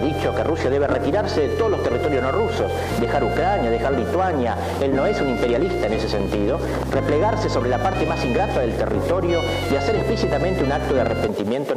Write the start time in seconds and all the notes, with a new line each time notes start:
Already playing: F1 F4 G4 A#4 C5 D#5 G5
0.89 F1 D4 F4 A#4 C#5 F5
0.97 D5
1.24 D5
1.89 F1 F4 G4 A4 C5 D#5 F5
2.57 G5
2.90 A#1 A#2 F4 A4 A#4 C5 D5 F5
3.91 F2 F4 A4 A#4 C5 D5 F5
4.91 A#1 A#2 D4 F4 A4 A#4 D5 F5
5.59 F5
5.91 C2 C3 D#4 E4 G#4 A#4 C5 D#5
6.93 G#1 G#2 C4 D#4 F4 G#4 C5
7.61 D5
7.94 C2 C4 D#4 F4 G#4 B4 D#5
8.01 C5
8.94 F#1 C#4 F#4 A#4 C5
9.02 C#5
9.29 F#5
9.63 F5
9.95 C2 C3 C4 E4 G4 A#4 C5 E5
10.64 D5
10.95 F1 A#3 C4 F4 A#4 C5 F5